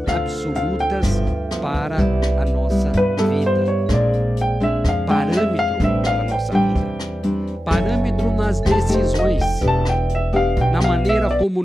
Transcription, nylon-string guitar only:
0.06 D3 C4 F4 A4
0.54 C4 F4 A4
1.02 G2 F3 B3 E4
1.51 F3 B3 E4
1.98 C3 G3 B3 E4
2.70 G3 B3 E4
2.94 G2
3.18 G3 B3 E4
3.89 A#2 G#3 C4 D4
4.60 G#3 C4 D4
4.85 F3
5.09 G#3 C4 D4
5.80 A2 G3 C4 D4
6.52 G3 C4 D4
6.76 E3
7.23 G3 C4 D4
7.70 F#3 C#4 E4 A4
8.18 C#4 E4 A4
8.65 F3 A3 D#4 G4
8.89 A3 D#4 G4
9.61 E3 B3 D4 G4
10.33 B3 D4 G4
10.57 B2
10.80 B3 D4 G4

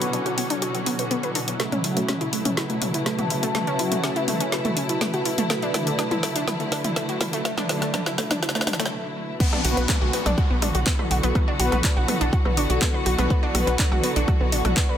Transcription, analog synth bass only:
0.02 B1
0.26 B1
0.50 B1
0.75 B1
0.86 A1
0.99 B1
1.35 B1
1.48 B1
1.84 F#1
2.46 F#1
2.70 F#1
2.94 F#1
3.30 F#1
3.43 F#1
3.79 F#1
4.40 F#1
4.65 F#1
5.74 D2
5.87 D2
6.11 D2
6.36 D2
6.60 D2
6.85 D2
7.21 D2
7.33 D2
7.70 D2
7.82 D2
8.07 D2
8.31 D2
8.55 D2
8.67 D2
8.80 D2
9.65 B1
9.77 B1
10.02 B1
10.26 B1
10.50 B1
10.62 A1
10.75 B1
11.11 B1
11.23 B1
11.60 B1
11.72 B1
11.96 B1
12.21 B1
12.45 B1
12.57 A1
12.70 B1
13.06 B1
13.19 B1
13.55 B1
13.67 B1
13.92 B1
14.16 B1
14.40 B1
14.52 A1
14.65 B1

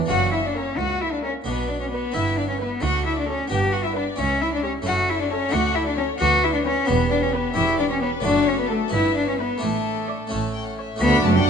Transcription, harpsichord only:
0.06 A#3 C#4 E4
0.10 F#2
0.79 C#2
1.44 B2 B3 D4
2.12 G2 B3 E4
2.80 D2 A3 D4
3.48 G2 B3 D4
4.16 C#2 C#4 E4
4.82 A3 C#4 E4
4.86 F#2
5.49 A3 D4
5.54 D2
6.18 D2 B3 D4
6.85 E2 B3 G4
7.54 E2 C#4 G4
8.20 A3 D4 F#4
8.25 F#2
8.88 B3 E4
8.92 G2
9.58 A3 D4 E4
9.62 A2
10.27 A3 C#4 E4
10.32 A2
10.96 A3 D4 F#4
11.01 D2
11.24 F#2

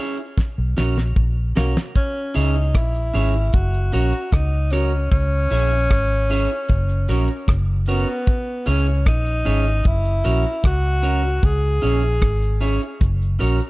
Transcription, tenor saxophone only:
Already playing: C#4
1.57 A#3
1.96 C#4
2.36 D#4
2.76 E4
3.54 F#4
3.94 F#4
4.33 D#4
4.72 C#4
5.11 C#4
7.89 B3
8.68 C#4
9.08 D#4
9.87 E4
10.66 F#4
11.45 G#4

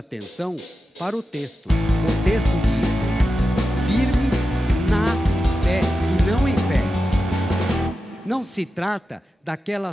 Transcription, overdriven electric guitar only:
1.70 A2 E3 A3 C#4 E4 A4
2.26 A3 C#4 E4 A4
2.64 A3 C#4 E4 A4
2.83 A3 C#4 E4 A4
3.01 A3 C#4 E4 A4
3.20 B2 F#3 B3 D4 F#4
3.76 F#3 B3 D4 F#4
4.13 F#3 B3 D4 F#4
4.32 F#3 B3 D4 F#4
4.51 F#3 B3 D4 F#4
4.69 E3 B3 E4 G4
5.25 E3 B3 E4 G4
5.62 E3 B3 E4 G4
5.81 E3 B3 E4 G4
6.00 E3 B3 E4 G4
6.18 F#3 A3 C#4 F#4
6.75 F#3 A3 C#4 F#4
7.12 F#3 A3 C#4 F#4
7.30 F#3 A3 C#4 F#4
7.50 F#3 A3 C#4 F#4
7.68 E3 B3 E4 G4

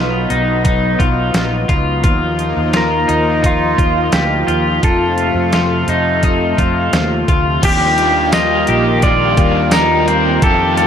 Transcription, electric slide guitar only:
Already playing: B4
2.77 A#4
3.46 F4
4.14 G4
4.84 A4
7.65 G4
8.34 D#5
9.03 D5
9.73 A#4
10.43 A4
10.78 A4

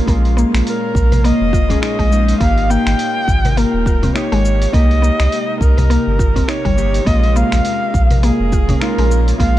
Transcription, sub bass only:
0.07 A#1
0.54 A#1
0.95 A#1
1.41 F1
1.99 A#1
2.41 G#1
2.86 G#1
3.28 G#1
3.74 D#1
4.32 G#1
4.73 C2
5.20 C2
5.61 C2
6.07 G1
6.65 G1
7.07 A#1
7.52 A#1
7.94 A#1
8.40 F1
8.98 A#1
9.39 A#1

